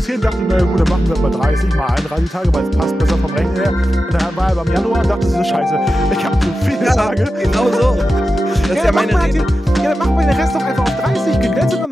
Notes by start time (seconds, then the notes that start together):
Already playing: G3 A#3 F4 A4
0.04 open hi-hat
0.22 A1 A4 A#4 F5, kick, closed hi-hat
0.31 A#1 G3 A#3 F4 A4, closed hi-hat
0.50 A#1 A4 A#4 F5, closed hi-hat
0.59 G3 A#3 F4 G4, kick, closed hi-hat
0.67 A4
0.78 A#1, kick, closed hi-hat
0.87 A1, snare, clap, closed hi-hat
1.06 closed hi-hat
1.15 G1 G3 A#3 F4 A4, closed hi-hat
1.34 closed hi-hat
1.43 A#1 G4 C5 D5, kick, closed hi-hat
1.61 closed hi-hat
1.70 G4 C5 D5, closed hi-hat
1.89 kick, closed hi-hat
1.97 snare, clap, closed hi-hat
2.17 C2, closed hi-hat
2.26 open hi-hat
2.45 A#1, kick, closed hi-hat
2.53 D2 G3 C4 D4 A#4, closed hi-hat
2.73 D2, closed hi-hat
2.81 G3 C4 D4 A#4, closed hi-hat
3.00 A#1 G4 C5 D5, kick, closed hi-hat
3.09 A#1, snare, clap, closed hi-hat
3.28 G4 C5 D5, closed hi-hat
3.37 C2 G3 C4 F4 A4, kick, closed hi-hat
3.44 A#4
3.56 F4 A#4 C5, closed hi-hat
3.65 C2 F4 A#4 C5, kick, closed hi-hat
3.84 closed hi-hat
3.93 F4 A#4 C5, closed hi-hat
4.11 kick, closed hi-hat
4.20 snare, clap, closed hi-hat
4.39 A#1, closed hi-hat
4.49 kick, open hi-hat
4.66 C2 F4 A#4 C5, kick, closed hi-hat
4.76 D2 G3 C4 F4 G4, snare, closed hi-hat
4.94 D2 F4 A#4 C5, closed hi-hat
5.04 G3 C4 F4 A#4, kick, closed hi-hat
5.22 D2, kick, closed hi-hat
5.32 C5 F5
5.50 A4 D5
5.61 G5
5.78 G4 C5
5.87 G1 G3 D4 F4 G4 A4 A#4, kick, closed hi-hat, crash
5.95 A#4
6.05 closed hi-hat
6.15 F4 G4 A#4, closed hi-hat
6.33 A#1 G5, kick, closed hi-hat
6.42 G2 E5, snare, clap, closed hi-hat
6.61 G2, closed hi-hat
6.70 G3 D4 F4 C5, open hi-hat
6.89 F2, kick, closed hi-hat
6.98 G2 D5, closed hi-hat
7.17 G2, closed hi-hat
7.26 closed hi-hat
7.44 G1 G3 D4 F4 G4 A#4, kick, closed hi-hat
7.53 D5, snare, clap, closed hi-hat
7.72 F4 G4 A#4, closed hi-hat
7.82 A#1, kick, closed hi-hat
8.00 G#1 F4 G4 A#4, closed hi-hat
8.09 G3 D4 F4 G4 A#4 F5, kick, closed hi-hat
8.28 G1, closed hi-hat
8.37 F4 G4 A#4, closed hi-hat
8.56 G1, kick, closed hi-hat
8.64 snare, clap, closed hi-hat
8.84 A1, closed hi-hat
8.93 G3 D4 F4 A#4, open hi-hat
9.11 A#1 F4 G4 A#4, kick, closed hi-hat
9.21 G1, closed hi-hat
9.39 F4 G4 A#4, closed hi-hat
9.48 kick, closed hi-hat
9.66 G3 D4 F4 C5, kick, closed hi-hat
9.76 F5, snare, clap, closed hi-hat
9.95 closed hi-hat
10.04 C2 G3 C4 D4 A#4 G5, closed hi-hat
10.11 E4
10.22 closed hi-hat
10.31 C3 G3 A#3 E4 G4 A#4 C5, kick, closed hi-hat, tambourine
10.50 closed hi-hat
10.59 E4 A#4 C5, closed hi-hat
10.78 C2 G5, kick, closed hi-hat
10.87 C3 E5, snare, clap, closed hi-hat, tambourine
11.06 C3, closed hi-hat
11.15 G3 C4 E4 C5 E5, open hi-hat, tambourine
11.33 C2, kick, closed hi-hat
11.43 C3, closed hi-hat, tambourine
11.61 C3, closed hi-hat
11.71 closed hi-hat, tambourine